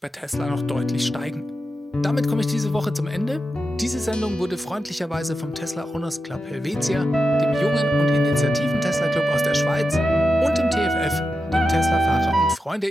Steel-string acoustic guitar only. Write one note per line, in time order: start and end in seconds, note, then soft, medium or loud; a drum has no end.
0.33 1.13 B2 medium
0.33 2.33 D4 soft
0.75 3.93 B3 soft
1.14 muted steel-string acoustic guitar stroke soft
1.94 3.54 D3 medium
2.35 3.54 D4 soft
2.74 muted steel-string acoustic guitar stroke soft
3.14 3.49 A3 soft
3.55 4.32 E2 medium
3.55 5.53 F#4 soft
3.94 4.13 A3 soft
4.13 6.74 B3 soft
4.33 muted steel-string acoustic guitar stroke medium
5.14 6.69 E3 medium
5.54 6.69 G4 soft
5.94 muted steel-string acoustic guitar stroke soft
6.34 6.74 G3 soft
6.74 6.94 B2 medium
6.74 6.92 D3 medium
6.74 7.12 A3 medium
6.74 7.32 B3 medium
6.74 7.52 D4 medium
6.94 7.91 D3 medium
7.13 8.12 A3 soft
7.33 7.72 B3 soft
7.53 8.32 D4 medium
7.73 8.93 B3 soft
7.92 8.52 D3 medium
8.14 8.73 A3 soft
8.32 8.53 B2 medium
8.32 9.13 D4 medium
8.53 9.52 D3 soft
8.74 9.73 A3 soft
8.94 9.34 B3 soft
9.14 9.94 D4 soft
9.34 9.94 B3 soft
9.53 9.93 D3 soft
9.74 9.89 A3 soft
9.92 11.51 E2 medium
9.92 10.12 E3 medium
9.92 10.33 G3 medium
9.92 10.53 B3 medium
9.92 10.72 E4 medium
10.13 11.11 E3 medium
10.33 11.32 G3 soft
10.53 10.93 B3 medium
10.73 11.52 E4 medium
10.93 12.11 B3 soft
11.12 11.71 E3 medium
11.32 11.91 G3 soft
11.52 12.57 E2 medium
11.52 12.32 E4 medium
11.72 12.57 E3 medium
11.93 12.57 G3 medium
12.12 12.51 B3 soft
12.33 12.57 E4 medium
12.53 12.57 B3 soft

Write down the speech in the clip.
bei Tesla noch deutlich steigen. Damit komme ich diese Woche zum Ende. Diese Sendung wurde freundlicherweise vom Tesla Owners Club Helvetia, dem jungen und initiativen Tesla Club aus der Schweiz und dem TFF, dem Tesla Fahrer und Freunde